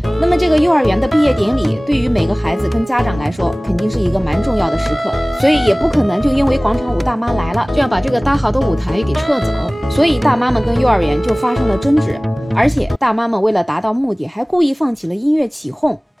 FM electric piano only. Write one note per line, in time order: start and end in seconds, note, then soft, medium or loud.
0.03 0.21 A3 medium
0.03 0.21 E4 medium
0.03 0.21 G#4 medium
0.03 0.21 C#5 medium
0.30 0.64 A3 medium
0.30 0.64 E4 medium
0.30 0.64 G#4 medium
0.30 0.65 C#5 medium
0.84 1.09 A3 medium
0.84 1.09 E4 medium
0.84 1.09 G#4 medium
0.84 1.09 C#5 medium
1.25 1.83 A3 medium
1.25 1.83 E4 medium
1.25 1.83 G#4 medium
1.25 1.83 C#5 medium
2.18 2.35 A3 medium
2.18 2.35 E4 medium
2.18 2.35 G#4 medium
2.18 2.36 C#5 medium
2.45 2.78 A3 medium
2.45 2.79 E4 medium
2.45 2.79 G#4 medium
2.45 2.79 C#5 medium
2.98 3.23 A3 loud
2.98 3.24 E4 medium
2.98 3.24 G#4 medium
2.98 3.24 C#5 loud
3.39 3.97 A3 medium
3.39 3.97 E4 medium
3.39 3.97 G#4 medium
3.39 3.46 B4 medium
3.46 4.01 C#5 loud
4.32 4.49 B3 medium
4.32 4.50 E4 medium
4.32 4.50 G#4 medium
4.32 4.50 D#5 medium
4.59 4.93 B3 medium
4.59 4.93 E4 medium
4.59 4.93 G#4 medium
4.59 4.93 E5 medium
5.13 5.38 B3 medium
5.13 5.38 E4 medium
5.13 5.38 G#4 medium
5.13 5.38 D#5 loud
5.54 6.12 B3 medium
5.54 6.12 E4 medium
5.54 6.12 G#4 medium
5.54 6.12 E5 medium
6.47 6.64 B3 medium
6.47 6.64 E4 medium
6.47 6.64 G#4 medium
6.47 6.64 D#5 medium
6.73 7.07 B3 medium
6.73 7.07 E4 medium
6.73 7.07 G#4 medium
6.73 7.08 D#5 medium
7.27 7.52 B3 medium
7.27 7.52 E4 medium
7.27 7.52 G#4 loud
7.27 7.53 D#5 loud
7.68 8.26 B3 medium
7.68 8.26 E4 medium
7.68 8.26 G#4 medium
7.68 8.26 D#5 loud
8.61 8.78 A3 loud
8.61 8.78 E4 medium
8.61 8.78 G#4 medium
8.61 8.79 C#5 loud
8.88 9.21 A3 medium
8.88 9.21 E4 medium
8.88 9.22 G#4 medium
8.88 9.22 C#5 loud
9.41 9.66 A3 medium
9.41 9.67 E4 medium
9.41 9.67 G#4 medium
9.41 9.67 C#5 loud
9.82 10.40 A3 medium
9.82 10.40 E4 medium
9.82 10.41 G#4 medium
9.82 10.41 C#5 medium
10.75 10.93 A3 medium
10.75 10.93 E4 medium
10.75 10.93 G#4 medium
10.75 10.93 C#5 medium
11.02 11.36 A3 medium
11.02 11.36 E4 medium
11.02 11.36 C#5 medium
11.02 11.36 G#5 medium
11.56 11.81 A3 loud
11.56 11.81 E4 medium
11.56 11.81 G#4 medium
11.56 11.81 C#5 loud
11.97 12.54 A3 medium
11.97 12.55 E4 medium
11.97 12.55 C#5 loud
11.97 12.55 G#5 medium
12.89 12.96 B3 medium
12.89 12.96 E4 medium
12.89 12.96 G#4 medium
12.89 12.96 D#5 medium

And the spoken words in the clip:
那么这个幼儿园的毕业典礼对于每个孩子跟家长来说，肯定是一个蛮重要的时刻，所以也不可能就因为广场舞大妈来了，就要把这个搭好的舞台给撤走。所以大妈们跟幼儿园就发生了争执。而且大妈们为了达到目的，还故意放起了音乐起哄，